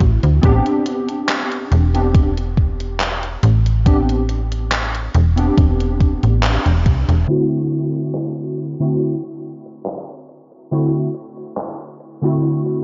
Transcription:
Already playing: synth keys A3 C4 E4 F#4
0.00 fm bass A1, kick, closed hi-hat
0.23 fm bass D2, closed hi-hat
0.41 fm bass A1, synth keys B3 C4 D4 G4, kick, closed hi-hat
0.66 closed hi-hat
0.86 closed hi-hat
1.09 closed hi-hat
1.29 clap, closed hi-hat
1.52 closed hi-hat
1.72 fm bass E1, closed hi-hat
1.94 synth keys B3 C4 D4 G4, closed hi-hat
2.15 kick, closed hi-hat
2.37 closed hi-hat
2.57 kick
2.80 closed hi-hat
3.00 clap, closed hi-hat
3.23 closed hi-hat
3.43 fm bass A1, closed hi-hat
3.66 closed hi-hat
3.85 synth keys B3 C4 D4 G4, kick, closed hi-hat
4.09 closed hi-hat
4.29 closed hi-hat
4.52 closed hi-hat
4.72 clap, closed hi-hat
4.95 closed hi-hat
5.14 fm bass E1, closed hi-hat
5.36 synth keys B3 C4 D4 G4, closed hi-hat
5.57 fm bass E1, kick, closed hi-hat
5.80 closed hi-hat
6.00 kick, closed hi-hat
6.23 fm bass A1, closed hi-hat
6.43 clap, closed hi-hat
6.66 fm bass E1, closed hi-hat
6.86 fm bass C2, kick, closed hi-hat
7.09 fm bass E1, closed hi-hat
7.27 synth keys D3 A3 C4 E4 F#4, closed hi-hat, crash
7.52 closed hi-hat
7.72 closed hi-hat
7.95 closed hi-hat
8.14 clap, closed hi-hat
8.37 closed hi-hat
8.57 closed hi-hat
8.79 synth keys D3 A3 C4 E4 F#4, closed hi-hat
9.00 closed hi-hat
9.23 closed hi-hat
9.66 closed hi-hat
9.86 clap, closed hi-hat
10.09 closed hi-hat
10.29 closed hi-hat
10.52 closed hi-hat
10.71 synth keys D3 A3 C4 E4 F#4, closed hi-hat
10.94 closed hi-hat
11.14 closed hi-hat
11.37 closed hi-hat
11.57 clap, closed hi-hat
11.80 closed hi-hat
12.00 closed hi-hat
12.21 synth keys D3 A3 C4 E4 F#4, closed hi-hat
12.43 closed hi-hat
12.66 closed hi-hat

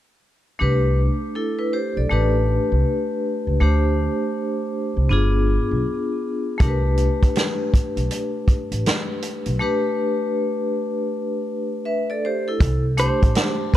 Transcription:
0.59 upright bass C2, vibraphone A3 D4 G4 B4
1.35 vibraphone E4 A4
1.59 vibraphone E4 B4
1.73 vibraphone G4 C5
1.97 upright bass B1, vibraphone A4 D5
2.10 upright bass A1, vibraphone A3 D4 G4 B4
2.72 upright bass C2
3.47 upright bass C#2
3.60 upright bass D2, vibraphone A3 D4 G4 C5
4.97 upright bass C2
5.09 upright bass G1, vibraphone B3 D4 F4 G#4
5.71 upright bass B1
6.58 upright bass C2, vibraphone A3 D4 G4 A#4, kick, closed hi-hat
6.68 vibraphone B4
6.98 closed hi-hat
7.23 kick, closed hi-hat
7.36 snare, closed hi-hat
7.74 kick, closed hi-hat
7.97 upright bass B1, closed hi-hat
8.11 closed hi-hat
8.48 kick, closed hi-hat
8.72 upright bass A1, closed hi-hat
8.86 snare, closed hi-hat
9.22 closed hi-hat
9.46 upright bass B1, closed hi-hat
9.59 vibraphone A3 D4 G4 B4
11.85 vibraphone B4 E5
12.10 vibraphone A4 D5
12.25 vibraphone G4 C5
12.48 vibraphone E4 A4
12.60 upright bass C2, kick, closed hi-hat
12.97 vibraphone A3 D4 G4 C5, hollow-body jazz guitar C5, closed hi-hat
13.23 upright bass A1, kick, closed hi-hat
13.35 snare, closed hi-hat

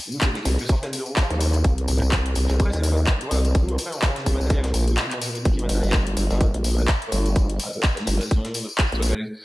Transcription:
0.12 tambourine
0.21 kick, snare, clap, closed hi-hat, tambourine
0.35 snare, closed hi-hat
0.45 wobble bass C2, closed hi-hat, open hi-hat, tambourine
0.59 closed hi-hat, tambourine
0.69 kick, closed hi-hat, tambourine
0.83 snare, closed hi-hat
0.93 closed hi-hat, open hi-hat, tambourine
1.06 tambourine
1.16 kick, snare, clap, closed hi-hat, tambourine
1.30 wobble bass D#2, closed hi-hat
1.40 closed hi-hat, open hi-hat, tambourine
1.53 closed hi-hat, tambourine
1.64 wobble bass C2, kick, closed hi-hat, tambourine
1.78 closed hi-hat
1.88 wobble bass C2, closed hi-hat, open hi-hat, tambourine
2.02 wobble bass C2, tambourine
2.12 kick, snare, clap, closed hi-hat
2.26 closed hi-hat
2.35 wobble bass C2, closed hi-hat, open hi-hat, tambourine
2.49 wobble bass C2, snare, tambourine
2.60 kick, closed hi-hat, tambourine
2.73 wobble bass D#2, closed hi-hat
2.83 closed hi-hat, open hi-hat, tambourine
2.97 tambourine
3.07 kick, snare, clap, closed hi-hat, tambourine
3.21 closed hi-hat
3.31 wobble bass C2, closed hi-hat, open hi-hat, tambourine
3.45 closed hi-hat, tambourine
3.55 wobble bass C2, kick, closed hi-hat, tambourine
3.69 closed hi-hat
3.78 closed hi-hat, open hi-hat, tambourine
3.92 closed hi-hat, tambourine
4.02 kick, snare, clap, closed hi-hat, tambourine
4.16 snare, closed hi-hat
4.26 wobble bass C2, kick, open hi-hat, tambourine
4.40 wobble bass C2, tambourine
4.50 kick, closed hi-hat, tambourine
4.64 snare, closed hi-hat
4.74 wobble bass A#1, closed hi-hat, open hi-hat, tambourine
4.88 closed hi-hat, tambourine
4.97 snare, clap, closed hi-hat, tambourine
5.11 clap, closed hi-hat
5.22 closed hi-hat, open hi-hat, tambourine
5.35 closed hi-hat, tambourine
5.45 wobble bass G1, kick, closed hi-hat, tambourine
5.59 closed hi-hat
5.69 wobble bass G1, closed hi-hat, open hi-hat, tambourine
5.83 wobble bass G1, tambourine
5.93 kick, snare, clap, closed hi-hat, tambourine
6.07 closed hi-hat
6.17 wobble bass G1, closed hi-hat, open hi-hat, tambourine
6.30 wobble bass G1, snare, tambourine
6.41 kick, closed hi-hat, tambourine
6.54 wobble bass A#1, closed hi-hat
6.64 closed hi-hat, open hi-hat, tambourine
6.78 tambourine
6.88 kick, snare, clap, closed hi-hat, tambourine
7.02 closed hi-hat
7.12 wobble bass G1, closed hi-hat, open hi-hat, tambourine
7.26 closed hi-hat, tambourine
7.36 wobble bass G1, kick, closed hi-hat, tambourine
7.50 closed hi-hat
7.59 closed hi-hat, open hi-hat, tambourine
7.73 tambourine
7.83 kick, snare, clap, closed hi-hat, tambourine
7.97 snare, closed hi-hat
8.07 wobble bass G1, closed hi-hat, open hi-hat, tambourine
8.21 closed hi-hat, tambourine
8.31 kick, closed hi-hat, tambourine
8.45 snare, closed hi-hat
8.54 closed hi-hat, open hi-hat, tambourine
8.69 tambourine
8.78 kick, snare, clap, closed hi-hat
8.92 wobble bass A#1, closed hi-hat
9.02 closed hi-hat, open hi-hat, tambourine

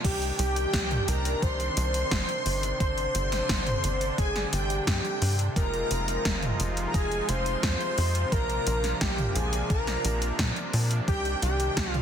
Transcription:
0.04 analog synth bass C2, supersaw synth C3 D#3 D4, analog synth lead G4, string machine G5, kick, closed hi-hat, crash
0.22 closed hi-hat
0.39 analog synth bass C2, analog synth lead G4, string machine G5, closed hi-hat
0.56 closed hi-hat
0.73 analog synth bass C2, kick, snare, closed hi-hat
0.91 closed hi-hat, mid tom
1.08 analog synth bass C2, analog synth lead A#4, string machine A#5, closed hi-hat
1.25 closed hi-hat
1.42 analog synth bass C2, analog synth lead C5, string machine C6, kick, closed hi-hat
1.60 closed hi-hat
1.77 analog synth bass C2, closed hi-hat
1.94 closed hi-hat
2.11 analog synth bass G1, kick, snare, closed hi-hat
2.29 closed hi-hat
2.46 analog synth bass G1, open hi-hat
2.63 closed hi-hat
2.80 analog synth bass G1, supersaw synth D3 D4, analog synth lead C5, string machine C6, kick, closed hi-hat
2.98 closed hi-hat
3.15 analog synth bass G1, closed hi-hat
3.32 snare, closed hi-hat
3.49 analog synth bass G1, kick, snare, closed hi-hat
3.67 closed hi-hat, mid tom
3.84 analog synth bass G1, closed hi-hat
4.01 closed hi-hat
4.18 analog synth bass G1, analog synth lead G#4, string machine G#5, kick, closed hi-hat
4.36 snare, closed hi-hat
4.53 analog synth bass G1, analog synth lead G4, string machine G5, closed hi-hat
4.70 closed hi-hat
4.87 analog synth bass G2, analog synth lead G4, string machine G5, kick, snare, closed hi-hat
5.05 closed hi-hat
5.22 analog synth bass G2, open hi-hat
5.39 closed hi-hat
5.56 analog synth bass F1, supersaw synth F3 G#3 D#4 F4, analog synth lead A#4, string machine A#5, kick, closed hi-hat
5.74 closed hi-hat
5.91 analog synth bass F1, closed hi-hat
6.08 closed hi-hat
6.25 analog synth bass F1, kick, snare, closed hi-hat
6.42 closed hi-hat, mid tom
6.60 analog synth bass F1, closed hi-hat
6.77 closed hi-hat
6.87 analog synth lead A#4, string machine A#5
6.94 analog synth bass F1, analog synth lead G#4, string machine G#5, kick, closed hi-hat
7.12 closed hi-hat
7.29 analog synth bass F1, analog synth lead C5, string machine C6, closed hi-hat
7.46 closed hi-hat
7.63 analog synth bass F2, analog synth lead C5, string machine C6, kick, snare, closed hi-hat
7.81 closed hi-hat
7.98 analog synth bass F2, open hi-hat
8.15 closed hi-hat
8.32 analog synth bass A#1, supersaw synth F3 A#3 D4, analog synth lead A#4, string machine A#5, kick, closed hi-hat
8.50 closed hi-hat
8.67 analog synth bass A#1, closed hi-hat
8.84 snare, closed hi-hat
9.01 analog synth bass A#1, analog synth lead G4, string machine G5, kick, snare, closed hi-hat
9.18 closed hi-hat, mid tom
9.35 analog synth bass A#1, analog synth lead G#4, string machine G#5, closed hi-hat
9.53 closed hi-hat
9.70 analog synth bass A#1, analog synth lead A#4, string machine A#5, kick, closed hi-hat
9.87 snare, closed hi-hat
10.05 analog synth bass A#1, closed hi-hat
10.22 closed hi-hat
10.39 analog synth bass A#2, kick, snare, closed hi-hat
10.56 closed hi-hat
10.73 analog synth bass A#2, open hi-hat
10.91 closed hi-hat
11.08 analog synth bass C2, supersaw synth D#3, analog synth lead G4, string machine G5, kick, closed hi-hat
11.25 closed hi-hat
11.42 analog synth bass C2, analog synth lead G4, string machine G5, closed hi-hat
11.60 closed hi-hat
11.77 analog synth bass C2, kick, snare, closed hi-hat
11.92 analog synth lead F4, string machine F5, closed hi-hat, mid tom

